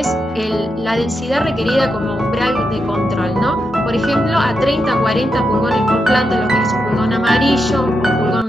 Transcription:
<<
  \new Staff \with { instrumentName = "Grand piano" } { \time 3/4 \key a \major \tempo 4 = 153 <a' cis'' fis''>4 <a' cis'' e''>4. r8 | <e'' e'''>8. fis'''16 <e'' e'''>4 <cis'' cis'''>8. e'''16 | <d'' d'''>4 <cis'' cis'''>4 <b' b''>4 | <e'' e'''>8. fis'''16 <e'' e'''>4 <cis'' cis'''>8. d'''16 |
<cis'' cis'''>4 <b' b''>4 <a' a''>8 <e'' e'''>8 | <fis'' fis'''>4 <b'' b'''>2 | <a'' a'''>2 <fis'' fis'''>8 r8 | }
  \new Staff \with { instrumentName = "Grand piano" } { \clef bass \time 3/4 \key a \major e,4 <e a cis'>4 <e, e gis b>4 | <a,,, a,,>8 <e a cis'>8 <a,,, a,,>8 <e a cis'>8 <a,,, a,,>8 <e a cis'>8 | <a,,, a,,>8 <e gis b>8 <a,,, a,,>8 <e gis b>8 <a,,, a,,>8 <e gis b>8 | <a,,, a,,>8 <e a cis'>8 <a,,, a,,>8 <e a cis'>8 <a,,, a,,>8 <e a cis'>8 |
<cis,, cis,>8 <e a cis'>8 <cis,, cis,>8 <e a cis'>8 <cis,, cis,>8 <e a cis'>8 | <d,, d,>8 <fis b fis'>8 <d,, d,>8 <fis b fis'>8 <d,, d,>8 <fis b fis'>8 | <dis,, dis,>8 <fis b fis'>8 <dis,, dis,>8 <fis b fis'>8 <dis,, dis,>8 <fis b fis'>8 | }
>>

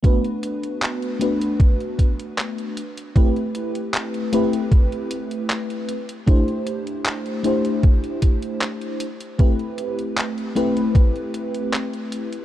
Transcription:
<<
  \new Staff \with { instrumentName = "FM electric piano" } { \time 4/4 \key a \dorian \tempo 4 = 77 <a b d' fis' b'>4. <a b d' fis' b'>2 r8 | <a c' e' g' b'>8 r4 <a c' e' g' b'>8 r2 | <a d' e' g' c''>4. <a d' e' g' c''>2 r8 | <a c' e' g' b'>8 r4 <a c' e' g' b'>8 r2 | }
  \new DrumStaff \with { instrumentName = "Drums" } \drummode { \time 4/4 <hh bd>16 hh16 hh16 hh16 <hc hh>16 hh16 hh16 hh16 <hh bd>16 hh16 <hh bd>16 hh16 <hc hh>16 hh16 hh16 hh16 | <hh bd>16 hh16 hh16 hh16 <hc hh>16 hh16 hh16 hh16 <hh bd>16 hh16 hh16 hh16 <hc hh>16 hh16 hh16 hh16 | <hh bd>16 hh16 hh16 hh16 <hc hh>16 hh16 hh16 hh16 <hh bd>16 hh16 <hh bd>16 hh16 <hc hh>16 hh16 hh16 hh16 | <hh bd>16 hh16 hh16 hh16 <hc hh>16 hh16 hh16 hh16 <hh bd>16 hh16 hh16 hh16 <hc hh>16 hh16 hh16 hh16 | }
>>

